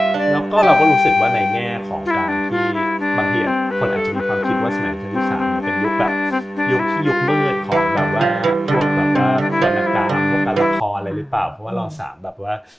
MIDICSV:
0, 0, Header, 1, 4, 480
1, 0, Start_track
1, 0, Tempo, 473934
1, 624, Time_signature, 3, 2, 24, 8
1, 10937, End_track
2, 0, Start_track
2, 0, Title_t, "Recorder"
2, 0, Program_c, 0, 74
2, 0, Note_on_c, 0, 76, 78
2, 139, Note_off_c, 0, 76, 0
2, 180, Note_on_c, 0, 74, 74
2, 386, Note_off_c, 0, 74, 0
2, 568, Note_on_c, 0, 81, 78
2, 631, Note_on_c, 0, 79, 102
2, 647, Note_off_c, 0, 81, 0
2, 1588, Note_off_c, 0, 79, 0
2, 2082, Note_on_c, 0, 65, 97
2, 2132, Note_on_c, 0, 64, 106
2, 2142, Note_off_c, 0, 65, 0
2, 2312, Note_on_c, 0, 62, 88
2, 2328, Note_off_c, 0, 64, 0
2, 2538, Note_off_c, 0, 62, 0
2, 2544, Note_on_c, 0, 65, 93
2, 2768, Note_off_c, 0, 65, 0
2, 2776, Note_on_c, 0, 64, 91
2, 3004, Note_off_c, 0, 64, 0
2, 3034, Note_on_c, 0, 62, 108
2, 3514, Note_on_c, 0, 60, 97
2, 3530, Note_off_c, 0, 62, 0
2, 3756, Note_on_c, 0, 71, 79
2, 3771, Note_off_c, 0, 60, 0
2, 4013, Note_on_c, 0, 69, 71
2, 4028, Note_off_c, 0, 71, 0
2, 4179, Note_off_c, 0, 69, 0
2, 4194, Note_on_c, 0, 60, 62
2, 4254, Note_on_c, 0, 71, 79
2, 4269, Note_off_c, 0, 60, 0
2, 4491, Note_on_c, 0, 60, 78
2, 4506, Note_off_c, 0, 71, 0
2, 4745, Note_on_c, 0, 62, 73
2, 4761, Note_off_c, 0, 60, 0
2, 4965, Note_off_c, 0, 62, 0
2, 5199, Note_on_c, 0, 60, 75
2, 5416, Note_off_c, 0, 60, 0
2, 5447, Note_on_c, 0, 60, 75
2, 5660, Note_off_c, 0, 60, 0
2, 5685, Note_on_c, 0, 62, 83
2, 5919, Note_on_c, 0, 64, 91
2, 5934, Note_off_c, 0, 62, 0
2, 6159, Note_on_c, 0, 62, 89
2, 6174, Note_off_c, 0, 64, 0
2, 6392, Note_off_c, 0, 62, 0
2, 6397, Note_on_c, 0, 60, 97
2, 6458, Note_off_c, 0, 60, 0
2, 6649, Note_on_c, 0, 62, 92
2, 6881, Note_on_c, 0, 64, 85
2, 6896, Note_off_c, 0, 62, 0
2, 7113, Note_off_c, 0, 64, 0
2, 7128, Note_on_c, 0, 65, 94
2, 7373, Note_on_c, 0, 67, 102
2, 7388, Note_off_c, 0, 65, 0
2, 7719, Note_off_c, 0, 67, 0
2, 7836, Note_on_c, 0, 64, 98
2, 8073, Note_on_c, 0, 62, 88
2, 8088, Note_off_c, 0, 64, 0
2, 8300, Note_on_c, 0, 65, 77
2, 8315, Note_off_c, 0, 62, 0
2, 8542, Note_off_c, 0, 65, 0
2, 8553, Note_on_c, 0, 64, 78
2, 8614, Note_off_c, 0, 64, 0
2, 8793, Note_on_c, 0, 62, 88
2, 8855, Note_on_c, 0, 64, 77
2, 8870, Note_off_c, 0, 62, 0
2, 8925, Note_on_c, 0, 62, 88
2, 8940, Note_off_c, 0, 64, 0
2, 9270, Note_on_c, 0, 60, 79
2, 9285, Note_off_c, 0, 62, 0
2, 9507, Note_off_c, 0, 60, 0
2, 9525, Note_on_c, 0, 62, 76
2, 9623, Note_off_c, 0, 62, 0
2, 9629, Note_on_c, 0, 64, 93
2, 9758, Note_on_c, 0, 65, 82
2, 9773, Note_off_c, 0, 64, 0
2, 9991, Note_on_c, 0, 64, 85
2, 10007, Note_off_c, 0, 65, 0
2, 10227, Note_off_c, 0, 64, 0
2, 10239, Note_on_c, 0, 62, 92
2, 10566, Note_off_c, 0, 62, 0
2, 10723, Note_on_c, 0, 64, 95
2, 10937, Note_off_c, 0, 64, 0
2, 10937, End_track
3, 0, Start_track
3, 0, Title_t, "Lute"
3, 0, Program_c, 1, 24
3, 0, Note_on_c, 1, 65, 68
3, 139, Note_off_c, 1, 65, 0
3, 143, Note_on_c, 1, 62, 59
3, 367, Note_off_c, 1, 62, 0
3, 636, Note_on_c, 1, 67, 76
3, 1550, Note_off_c, 1, 67, 0
3, 7815, Note_on_c, 1, 52, 86
3, 8067, Note_off_c, 1, 52, 0
3, 8077, Note_on_c, 1, 50, 66
3, 8313, Note_on_c, 1, 53, 86
3, 8317, Note_off_c, 1, 50, 0
3, 8544, Note_on_c, 1, 52, 85
3, 8556, Note_off_c, 1, 53, 0
3, 8788, Note_off_c, 1, 52, 0
3, 8792, Note_on_c, 1, 50, 80
3, 8911, Note_off_c, 1, 50, 0
3, 8924, Note_on_c, 1, 50, 78
3, 9266, Note_off_c, 1, 50, 0
3, 9270, Note_on_c, 1, 48, 72
3, 9490, Note_off_c, 1, 48, 0
3, 9502, Note_on_c, 1, 50, 62
3, 9739, Note_on_c, 1, 53, 88
3, 9750, Note_off_c, 1, 50, 0
3, 10222, Note_on_c, 1, 50, 77
3, 10235, Note_off_c, 1, 53, 0
3, 10557, Note_off_c, 1, 50, 0
3, 10699, Note_on_c, 1, 52, 78
3, 10937, Note_off_c, 1, 52, 0
3, 10937, End_track
4, 0, Start_track
4, 0, Title_t, "Hurdy-gurdy"
4, 0, Program_c, 2, 110
4, 0, Note_on_c, 2, 43, 63
4, 2051, Note_off_c, 2, 43, 0
4, 2051, Note_on_c, 2, 43, 65
4, 7836, Note_off_c, 2, 43, 0
4, 7836, Note_on_c, 2, 43, 70
4, 10937, Note_off_c, 2, 43, 0
4, 10937, End_track
0, 0, End_of_file